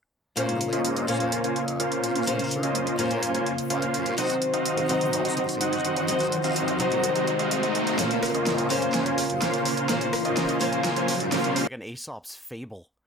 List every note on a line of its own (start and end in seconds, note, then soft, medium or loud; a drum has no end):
0.36 1.05 A#2 medium
0.36 4.14 C#3 medium
0.36 1.05 A#3 medium
0.36 4.14 A#3 medium
0.36 0.54 A#3 medium
0.36 1.05 C#4 medium
0.36 0.54 C#4 medium
0.36 0.54 F4 medium
0.36 4.14 F4 medium
0.36 1.06 F4 medium
0.36 0.54 C5 medium
0.36 7.95 C5 medium
0.36 1.06 C5 medium
0.36 0.54 F5 medium
0.36 closed hi-hat medium
0.49 closed hi-hat soft
0.61 closed hi-hat medium
0.73 1.05 A#3 medium
0.73 1.05 C#4 medium
0.73 1.05 F4 medium
0.73 1.05 C5 medium
0.73 1.05 D#5 medium
0.73 closed hi-hat soft
0.85 closed hi-hat medium
0.96 closed hi-hat soft
1.07 2.24 A#2 medium
1.07 2.24 A#3 medium
1.07 1.41 A#3 medium
1.07 1.41 C#4 medium
1.07 2.25 C#4 medium
1.07 1.41 F4 medium
1.07 2.25 F4 medium
1.07 1.41 C5 medium
1.07 2.25 C5 medium
1.07 1.41 G#5 medium
1.07 closed hi-hat medium
1.20 closed hi-hat soft
1.32 closed hi-hat medium
1.44 1.61 A#3 medium
1.44 1.61 C#4 medium
1.44 1.61 F4 medium
1.44 1.61 C5 medium
1.44 1.61 G#5 medium
1.44 closed hi-hat soft
1.56 closed hi-hat soft
1.68 closed hi-hat soft
1.80 2.25 A#3 medium
1.80 2.24 C#4 medium
1.80 2.25 F4 medium
1.80 2.25 C5 medium
1.80 2.25 F5 medium
1.80 closed hi-hat medium
1.92 closed hi-hat soft
2.04 closed hi-hat medium
2.15 closed hi-hat soft
2.26 2.95 A#2 medium
2.26 2.96 A#3 medium
2.26 2.45 A#3 medium
2.26 2.96 C#4 medium
2.26 2.45 C#4 medium
2.26 2.45 F4 medium
2.26 2.96 F4 medium
2.26 2.45 C5 medium
2.26 2.97 C5 medium
2.26 2.45 F5 medium
2.26 closed hi-hat medium
2.39 closed hi-hat soft
2.51 closed hi-hat medium
2.63 2.96 A#3 medium
2.63 2.96 C#4 medium
2.63 2.96 F4 medium
2.63 2.96 C5 medium
2.63 2.96 D#5 medium
2.63 closed hi-hat soft
2.75 closed hi-hat medium
2.87 closed hi-hat soft
2.98 4.14 A#2 medium
2.98 4.15 A#3 medium
2.98 3.32 A#3 medium
2.98 3.32 C#4 medium
2.98 4.15 C#4 medium
2.98 3.32 F4 medium
2.98 4.15 F4 medium
2.98 3.32 C5 medium
2.98 4.16 C5 medium
2.98 3.32 G#5 medium
2.98 closed hi-hat medium
3.11 closed hi-hat soft
3.23 closed hi-hat medium
3.35 3.52 A#3 medium
3.35 3.52 C#4 medium
3.35 3.52 F4 medium
3.35 3.52 C5 medium
3.35 3.52 G#5 medium
3.35 closed hi-hat soft
3.46 closed hi-hat soft
3.58 closed hi-hat soft
3.70 4.15 A#3 medium
3.70 4.15 C#4 medium
3.70 4.15 F4 medium
3.70 4.15 C5 medium
3.70 4.15 F5 medium
3.70 closed hi-hat medium
3.82 closed hi-hat soft
3.94 closed hi-hat medium
4.06 closed hi-hat soft
4.17 4.86 C3 medium
4.17 7.95 D#3 medium
4.17 4.86 F#3 medium
4.17 4.86 C4 medium
4.17 4.35 C4 medium
4.17 7.95 C4 medium
4.17 4.35 D#4 medium
4.17 4.87 D#4 medium
4.17 4.35 F#4 medium
4.17 7.95 F#4 medium
4.17 4.87 C5 medium
4.17 4.35 D#5 medium
4.17 4.35 F#5 medium
4.17 closed hi-hat medium
4.17 riser medium
4.30 closed hi-hat soft
4.42 closed hi-hat medium
4.54 4.86 C4 medium
4.54 4.86 D#4 medium
4.54 4.86 F#4 medium
4.54 4.86 D#5 medium
4.54 4.86 F5 medium
4.54 closed hi-hat soft
4.66 closed hi-hat medium
4.77 closed hi-hat soft
4.88 6.05 C3 medium
4.88 6.05 F#3 medium
4.88 6.05 C4 medium
4.88 5.22 C4 medium
4.88 5.22 D#4 medium
4.88 6.06 D#4 medium
4.88 5.22 F#4 medium
4.88 6.06 C5 medium
4.88 5.22 D#5 medium
4.88 5.22 A#5 medium
4.88 closed hi-hat medium
5.01 closed hi-hat soft
5.13 closed hi-hat medium
5.25 5.42 C4 medium
5.25 5.42 D#4 medium
5.25 5.42 F#4 medium
5.25 5.42 D#5 medium
5.25 5.42 A#5 medium
5.25 closed hi-hat soft
5.37 closed hi-hat soft
5.49 closed hi-hat soft
5.61 6.05 C4 medium
5.61 6.05 D#4 medium
5.61 6.05 F#4 medium
5.61 6.05 D#5 medium
5.61 6.05 F#5 medium
5.61 closed hi-hat medium
5.73 closed hi-hat soft
5.85 closed hi-hat medium
5.96 closed hi-hat soft
6.07 6.76 C3 medium
6.07 6.77 F#3 medium
6.07 6.26 C4 medium
6.07 6.77 C4 medium
6.07 6.26 D#4 medium
6.07 6.77 D#4 medium
6.07 6.26 F#4 medium
6.07 6.78 C5 medium
6.07 6.26 D#5 medium
6.07 6.26 F#5 medium
6.07 closed hi-hat medium
6.20 closed hi-hat soft
6.32 closed hi-hat medium
6.44 6.77 C4 medium
6.44 6.77 D#4 medium
6.44 6.77 F#4 medium
6.44 6.77 D#5 medium
6.44 6.77 F5 medium
6.44 closed hi-hat soft
6.56 closed hi-hat medium
6.68 closed hi-hat soft
6.79 7.95 C3 medium
6.79 7.96 F#3 medium
6.79 7.13 C4 medium
6.79 7.96 C4 medium
6.79 7.13 D#4 medium
6.79 7.96 D#4 medium
6.79 7.13 F#4 medium
6.79 7.97 C5 medium
6.79 7.13 D#5 medium
6.79 7.13 A#5 medium
6.79 closed hi-hat medium
6.92 closed hi-hat soft
7.04 closed hi-hat medium
7.15 7.33 C4 medium
7.15 7.33 D#4 medium
7.15 7.33 F#4 medium
7.15 7.33 D#5 medium
7.15 7.33 A#5 medium
7.15 closed hi-hat soft
7.27 closed hi-hat soft
7.39 7.60 C4 medium
7.39 7.60 D#4 medium
7.39 7.60 F#4 medium
7.39 7.60 D#5 medium
7.39 7.60 F5 medium
7.39 closed hi-hat soft
7.51 closed hi-hat medium
7.63 7.96 C4 medium
7.63 7.96 D#4 medium
7.63 7.96 F#4 medium
7.63 7.96 D#5 medium
7.63 7.96 A#5 loud
7.63 closed hi-hat soft
7.75 closed hi-hat medium
7.87 closed hi-hat soft
7.98 8.67 A#2 medium
7.98 11.67 C#3 medium
7.98 8.67 A#3 medium
7.98 8.16 A#3 medium
7.98 11.67 A#3 medium
7.98 8.16 C#4 medium
7.98 8.67 C#4 medium
7.98 8.16 F4 medium
7.98 11.67 F4 medium
7.98 8.68 F4 medium
7.98 11.67 C5 medium
7.98 8.16 C5 medium
7.98 8.68 C5 medium
7.98 8.16 F5 medium
7.98 snare soft
7.98 closed hi-hat medium
7.98 riser medium
8.11 closed hi-hat soft
8.23 cross-stick medium
8.23 open hi-hat loud
8.34 8.67 A#3 medium
8.34 8.67 C#4 medium
8.34 8.67 F4 medium
8.34 8.67 C5 medium
8.34 8.67 D#5 medium
8.34 closed hi-hat soft
8.46 snare soft
8.46 closed hi-hat medium
8.58 closed hi-hat soft
8.69 9.86 A#2 medium
8.69 9.86 A#3 medium
8.69 9.03 A#3 medium
8.69 9.86 C#4 medium
8.69 9.03 C#4 medium
8.69 9.03 F4 medium
8.69 9.87 F4 medium
8.69 9.03 C5 medium
8.69 9.87 C5 medium
8.69 9.03 G#5 medium
8.69 open hi-hat medium
8.82 closed hi-hat soft
8.94 snare soft
8.94 closed hi-hat medium
9.06 9.23 A#3 medium
9.06 9.23 C#4 medium
9.06 9.23 F4 medium
9.06 9.23 C5 medium
9.06 9.23 G#5 medium
9.06 closed hi-hat soft
9.18 open hi-hat loud
9.30 closed hi-hat soft
9.42 9.86 A#3 medium
9.42 9.86 C#4 medium
9.42 9.86 F4 medium
9.42 9.86 C5 medium
9.42 9.86 F5 medium
9.42 snare soft
9.42 closed hi-hat medium
9.54 closed hi-hat soft
9.65 open hi-hat medium
9.77 closed hi-hat soft
9.88 10.57 A#2 medium
9.88 10.58 A#3 medium
9.88 10.07 A#3 medium
9.88 10.58 C#4 medium
9.88 10.07 C#4 medium
9.88 10.07 F4 medium
9.88 10.58 F4 medium
9.88 10.07 C5 medium
9.88 10.58 C5 medium
9.88 10.07 F5 medium
9.88 snare soft
9.88 closed hi-hat medium
10.01 closed hi-hat soft
10.13 cross-stick medium
10.13 open hi-hat loud
10.25 10.58 A#3 medium
10.25 10.58 C#4 medium
10.25 10.58 F4 medium
10.25 10.58 C5 medium
10.25 10.58 D#5 medium
10.25 closed hi-hat soft
10.37 snare soft
10.37 closed hi-hat medium
10.49 closed hi-hat soft
10.59 11.67 A#2 medium
10.59 11.67 A#3 medium
10.59 10.94 A#3 medium
10.59 11.67 C#4 medium
10.59 10.94 C#4 medium
10.59 10.94 F4 medium
10.59 11.67 F4 medium
10.59 10.94 C5 medium
10.59 11.67 C5 medium
10.59 10.94 G#5 medium
10.59 open hi-hat medium
10.73 closed hi-hat soft
10.84 snare medium
10.84 closed hi-hat medium
10.96 11.14 A#3 medium
10.96 11.14 C#4 medium
10.96 11.14 F4 medium
10.96 11.14 C5 medium
10.96 11.14 G#5 medium
10.96 closed hi-hat soft
11.08 open hi-hat loud
11.20 closed hi-hat soft
11.32 11.67 A#3 medium
11.32 11.67 C#4 medium
11.32 11.67 F4 medium
11.32 11.67 C5 medium
11.32 11.67 F5 medium
11.32 snare medium
11.32 closed hi-hat medium
11.44 closed hi-hat soft
11.56 open hi-hat medium